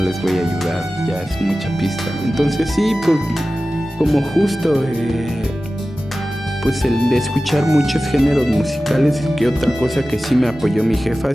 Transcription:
Already playing: G1 G2 E3 G3 E4 G5
0.13 G3, shaker
0.28 E3 F#5, clap, shaker
0.46 G1 E4, shaker
0.62 G2, clap, shaker
0.82 G3, shaker
0.97 E3
1.16 E4, shaker
1.30 G2 E5, kick, shaker
1.49 G3, shaker
1.64 G1 E3 G5
1.85 E4, shaker
1.99 G2, clap, shaker
2.18 G3, shaker
2.34 A1 A2 G5
2.53 E4, shaker
2.68 A2 B5, kick, shaker
2.87 G3, shaker
3.02 E3, clap, shaker
3.21 A1 E4, shaker
3.37 A2 A5, clap, shaker
3.56 G3, shaker
3.72 E3
3.90 E4, shaker
4.06 A1 A2 G5, kick, snare, shaker
4.24 G3, shaker
4.41 E3, high tom
4.59 E4, high tom, shaker
4.75 A2, mid tom, shaker
4.94 G3, shaker
5.10 E3, floor tom
5.28 E4, floor tom, shaker
5.44 G1 G3, kick, shaker
5.63 D4, shaker
5.78 A3, tambourine, shaker
5.97 G1 A3, shaker
6.12 G3 G5, clap, shaker
6.31 G4, shaker
6.47 G1 A3, tambourine
6.65 A3, shaker
6.81 G3 A5, kick, shaker
7.00 D4, shaker
7.15 G1 A3, tambourine, shaker
7.34 A3, shaker
7.50 G3 F#5, clap, shaker
7.69 G4, shaker
7.84 C2 A3, tambourine
8.03 A3, shaker
8.18 D2 D3 E5, kick, shaker
8.37 D4, shaker
8.53 E3 D5, tambourine, shaker
8.71 A3, shaker
8.87 D2 D3, clap, shaker
9.06 E4, shaker
9.21 E3 D5, tambourine
9.40 A3 E5, shaker
9.55 D2 D3, kick, shaker
9.75 D4, shaker
9.90 E3, tambourine, shaker
10.10 A3, shaker
10.24 D3, clap, shaker
10.44 E4, shaker
10.59 E3, tambourine
10.78 A3, shaker
10.94 C2 C3, kick, shaker
11.12 E4, shaker

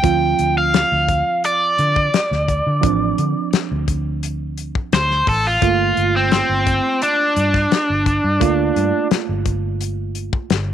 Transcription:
Already playing: G5
0.02 D2 F3 C4 F4, kick, closed hi-hat
0.39 D2, closed hi-hat
0.58 F5
0.74 snare, closed hi-hat
0.92 D2
1.09 kick, closed hi-hat
1.44 D5, closed hi-hat
1.78 D3, closed hi-hat
1.96 kick
2.14 snare, closed hi-hat
2.31 D2, snare
2.48 kick, closed hi-hat
2.67 D3
2.81 A1 F3 C4 D4, kick, closed hi-hat
3.18 D3, closed hi-hat
3.53 muted fingered electric bass stroke, snare, closed hi-hat
3.72 D2
3.88 kick, closed hi-hat
4.23 closed hi-hat
4.58 closed hi-hat
4.75 kick
4.93 D2 C5, snare, closed hi-hat
5.11 snare
5.27 A1 A4, kick, open hi-hat
5.47 F4
5.62 G1 A3 A#3 F4, kick, closed hi-hat
5.97 G1, closed hi-hat
6.16 C4
6.32 C4, snare, closed hi-hat
6.49 G1
6.67 kick, closed hi-hat
7.02 D4, closed hi-hat
7.36 G2, closed hi-hat
7.54 kick, snare
7.72 snare, closed hi-hat
7.90 G1
8.06 kick, closed hi-hat
8.24 G2
8.40 D2 A3 A#3 F4, kick, closed hi-hat
8.76 G2, closed hi-hat
9.11 muted fingered electric bass stroke, snare, closed hi-hat
9.29 G1
9.46 kick, closed hi-hat
9.81 closed hi-hat
10.15 closed hi-hat
10.33 kick
10.50 G1, snare, closed hi-hat

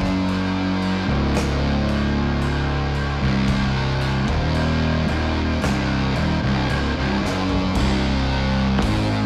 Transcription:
Already playing: F#1 F#2
0.01 kick, snare
0.28 crash
0.82 crash
1.08 C#1 C#2
1.35 snare, crash
1.89 crash
2.42 crash
2.95 crash
3.21 C1 C2
3.48 kick, crash
4.01 crash
4.28 D#1 D#2, kick
4.55 crash
5.08 D#1 D#2, crash
5.62 C1 C2, snare, crash
6.15 D#1 D#2, crash
6.42 C1 C2
6.69 C#1 C#2, crash
6.96 C1 C2
7.22 F#1 F#2, snare
7.49 floor tom
7.75 C1 C2, kick, crash
8.82 G#1 G#2, kick, open hi-hat

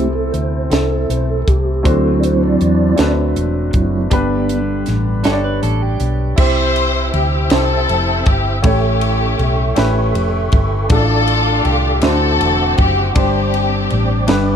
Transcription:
Already playing: C2 C3 E3 A3 C4 E4 G4 A4
0.13 A4
0.32 D2 C5, closed hi-hat
0.70 C2 C4 E4 A4, snare, closed hi-hat
1.10 B1 C5, closed hi-hat
1.29 A4
1.42 A4
1.47 C2 G4, kick, closed hi-hat
1.83 D2 D3 F#3 A3 C4 D4 F#4 C5, kick, closed hi-hat
1.88 C4 E4 A4
2.20 D5, closed hi-hat
2.24 C5
2.44 D5
2.61 E2, closed hi-hat
2.96 D2 A3 C4 D4 F#4 B4, snare, closed hi-hat
3.36 E1, closed hi-hat
3.73 F#1 F#3 C4 E4, kick, closed hi-hat
4.10 G1 G2 D3 G3 B3 D4 G4 B4, kick, closed hi-hat
4.49 closed hi-hat
4.86 A1, snare, closed hi-hat
5.23 G1 D4 G4 A4 C#5, snare, closed hi-hat
5.32 D5
5.44 B4
5.63 A1 A4, closed hi-hat
5.82 G4
6.00 B1, closed hi-hat
6.36 C2 C3 E4 G4 C5 E5 G5 E6, kick, crash
6.76 ride
7.14 D2 G4, ride
7.50 C2 C4 E4 G4 A4 C5, snare, ride
7.89 F1, ride
8.26 G1 G4, kick, ride
8.63 A1 A2 A3 C#4 E4 G4 A4 C#5 C#6, kick, ride
9.01 ride
9.39 B1, ride
9.76 A1 A3 C#4 E4 G4 B4, snare, ride
10.14 F1, ride
10.52 G1, kick, ride
10.89 A1 A2 D4 F4 A4 D5 F5 D6, kick, ride
10.93 A4
11.28 ride
11.65 C2 G4, ride
12.01 D2 D3 A3 C4 D4 E4 F#4 A4 C5 E5 F#5, snare, ride
12.40 E1, ride
12.78 F#1 G4, kick, ride
13.15 G1 G2 C4 D4 G4 C5 D5 G5 D6, kick, ride
13.54 ride
13.90 A1, ride
14.27 G1 G2 D4 G4 B4, snare, ride

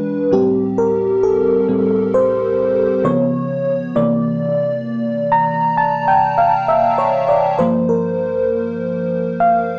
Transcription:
Already playing: E3 G#3 D4 B4
0.31 A2 G3 C4 G4
0.78 A#4
1.23 A4
1.68 A2 G3 C4
2.14 C5
3.04 C#3 F3 B3 C#5
3.95 C3 E3 A#3 D5
5.32 A#5
5.77 A5
6.08 G5
6.38 F5
6.68 E5
6.98 C#5
7.29 D5
7.59 G2 F3 A#3 C5
7.89 A#4
9.40 F5

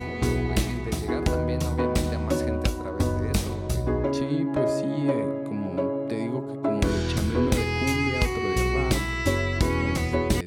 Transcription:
Already playing: E1 E3 B3 E4 F#4 G#4 B4
0.22 B1 B3 E4 F#4 G#4, closed hi-hat, floor tom, tambourine
0.56 kick, snare, closed hi-hat, tambourine
0.92 snare, closed hi-hat, floor tom, tambourine
1.08 B3 E4 F#4 G#4
1.26 D#2 D#3 B3 D#4 F#4 B4, kick, closed hi-hat, tambourine
1.60 closed hi-hat, floor tom, tambourine
1.78 B3 D#4 F#4 B4
1.95 D#2, kick, snare, closed hi-hat, tambourine
2.30 B3 D#4 F#4 C#5, closed hi-hat, floor tom
2.65 kick, closed hi-hat, tambourine
2.99 F#1 B3 D#4 F#4 B4, closed hi-hat, floor tom, tambourine
3.34 kick, snare, closed hi-hat, tambourine
3.69 B1, closed hi-hat, floor tom, tambourine
3.86 B3 D#4 F#4 G#4
4.03 C#3 C#4 E4 G#4 C#5
4.56 C#4 E4 G#4 D#5
5.08 C#4 E4 G#4 C#5
5.77 C#4 E4 G#4 C#5
6.64 C#4 E4 G#4 E5
6.82 E1 E3 B3 E4 F#4 G#4 B4, kick, crash, tambourine
7.17 closed hi-hat, floor tom, tambourine
7.35 B3 E4 F#4 G#4 B4
7.52 E1 G#4, kick, snare, closed hi-hat, tambourine
7.87 closed hi-hat, tambourine
8.21 kick, closed hi-hat, tambourine
8.25 F#4
8.56 B1, closed hi-hat, tambourine
8.91 E4, kick, snare, closed hi-hat, tambourine
9.25 F#1 B3 E4 F#4 G#4 C#5, snare, closed hi-hat, tambourine
9.61 E1 E3 B3 C#4 E4 F#4 G#4 B4, kick, closed hi-hat, tambourine
9.95 B3, closed hi-hat, floor tom, tambourine
10.13 B3 E4 F#4 G#4 C#5
10.30 E1 B3, kick, snare, closed hi-hat, tambourine

